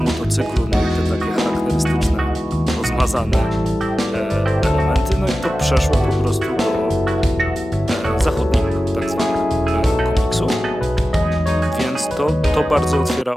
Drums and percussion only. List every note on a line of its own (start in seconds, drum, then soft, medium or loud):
0.06 snare loud
0.06 closed hi-hat medium
0.41 open hi-hat soft
0.56 kick medium
0.56 closed hi-hat soft
0.73 kick loud
0.73 crash medium
0.89 snare soft
1.05 closed hi-hat medium
1.20 closed hi-hat soft
1.38 snare loud
1.38 closed hi-hat medium
1.55 closed hi-hat soft
1.70 closed hi-hat medium
1.87 closed hi-hat soft
2.03 kick medium
2.03 closed hi-hat loud
2.35 closed hi-hat medium
2.51 closed hi-hat soft
2.66 snare loud
2.66 closed hi-hat medium
2.84 closed hi-hat soft
3.00 kick medium
3.00 closed hi-hat medium
3.16 closed hi-hat medium
3.33 kick loud
3.33 closed hi-hat medium
3.50 snare soft
3.66 closed hi-hat medium
3.81 closed hi-hat soft
3.99 snare loud
3.99 closed hi-hat medium
4.16 closed hi-hat soft
4.30 closed hi-hat medium
4.48 closed hi-hat soft
4.63 kick medium
4.63 closed hi-hat medium
4.80 closed hi-hat soft
4.96 kick medium
4.96 closed hi-hat medium
5.12 kick medium
5.12 closed hi-hat soft
5.27 snare loud
5.27 closed hi-hat medium
5.44 closed hi-hat soft
5.62 closed hi-hat medium
5.76 kick medium
5.76 closed hi-hat medium
5.93 kick loud
5.93 closed hi-hat medium
6.11 snare soft
6.11 closed hi-hat soft
6.27 closed hi-hat medium
6.41 closed hi-hat soft
6.59 snare loud
6.59 closed hi-hat medium
6.90 closed hi-hat medium
7.08 closed hi-hat soft
7.23 kick medium
7.23 closed hi-hat medium
7.56 closed hi-hat medium
7.72 closed hi-hat soft
7.88 snare loud
7.88 closed hi-hat medium
8.05 closed hi-hat soft
8.21 kick medium
8.21 closed hi-hat medium
8.37 closed hi-hat soft
8.54 kick loud
8.54 closed hi-hat medium
8.71 closed hi-hat soft
8.87 closed hi-hat medium
9.02 closed hi-hat soft
9.20 snare loud
9.20 closed hi-hat medium
9.36 closed hi-hat soft
9.51 closed hi-hat medium
9.68 closed hi-hat soft
9.84 kick medium
9.84 closed hi-hat loud
10.17 kick medium
10.17 closed hi-hat medium
10.33 closed hi-hat soft
10.48 snare loud
10.48 closed hi-hat medium
10.83 closed hi-hat medium
10.98 kick medium
10.98 closed hi-hat medium
11.14 kick loud
11.14 closed hi-hat medium
11.31 snare soft
11.47 closed hi-hat medium
11.62 closed hi-hat soft
11.79 snare loud
11.79 closed hi-hat medium
11.96 closed hi-hat soft
12.11 closed hi-hat medium
12.28 closed hi-hat soft
12.44 kick medium
12.44 closed hi-hat medium
12.77 closed hi-hat medium
12.93 closed hi-hat soft
13.08 snare loud
13.08 closed hi-hat medium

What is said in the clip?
motocyklu, no i te takie charakterystyczne, rozmazane e, elementy, no i to przeszło po prostu do e, zachodnich tak zwanych e, komiksów. Więc to, to bardzo otwiera